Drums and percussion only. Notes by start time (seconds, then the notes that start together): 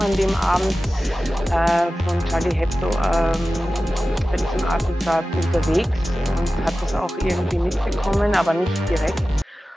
0.01 snare, closed hi-hat
0.12 snare, closed hi-hat
0.21 shaker
0.28 snare
0.33 kick
0.42 snare, closed hi-hat
0.54 snare, closed hi-hat
0.63 open hi-hat
0.70 snare
0.84 kick, closed hi-hat, crash
1.05 closed hi-hat, shaker
1.26 closed hi-hat
1.37 closed hi-hat
1.46 kick, open hi-hat
1.67 snare, closed hi-hat
1.79 closed hi-hat
2.09 closed hi-hat
2.20 closed hi-hat
2.30 open hi-hat
2.41 shaker
2.51 kick, closed hi-hat
2.71 closed hi-hat, shaker
2.92 closed hi-hat
3.04 closed hi-hat
3.13 open hi-hat
3.34 snare, closed hi-hat
3.45 closed hi-hat
3.55 shaker
3.76 closed hi-hat
3.87 closed hi-hat
3.96 open hi-hat
4.17 kick, closed hi-hat
4.38 closed hi-hat, shaker
4.59 closed hi-hat
4.70 closed hi-hat
4.80 kick, open hi-hat
5.01 snare, closed hi-hat
5.12 closed hi-hat
5.42 closed hi-hat
5.54 closed hi-hat
5.63 open hi-hat
5.74 shaker
5.84 kick, closed hi-hat
6.05 closed hi-hat, shaker
6.26 closed hi-hat
6.37 closed hi-hat
6.47 open hi-hat
6.67 snare, closed hi-hat
6.79 closed hi-hat
6.88 shaker
7.09 closed hi-hat
7.20 closed hi-hat
7.30 open hi-hat
7.51 kick, closed hi-hat
7.72 closed hi-hat, shaker
7.92 closed hi-hat
8.04 closed hi-hat
8.13 kick, open hi-hat
8.34 snare, closed hi-hat
8.45 closed hi-hat
8.76 closed hi-hat
8.87 closed hi-hat
8.96 open hi-hat
9.08 shaker
9.17 kick, closed hi-hat
9.38 closed hi-hat, shaker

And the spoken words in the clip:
an dem Abend äh, von Charlie Hebdo ähm, bei diesem Attentat unterwegs und hat das auch irgendwie mitbekommen, aber nicht direkt.